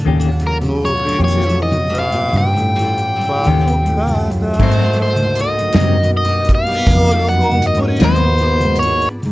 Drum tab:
CC |------------|x-----------|
HH |------------|--xx-xx-xx-x|
SD |------------|---o-----o--|
BD |------------|o----oo-----|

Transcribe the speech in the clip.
no ritmo da batucada, de olho comprido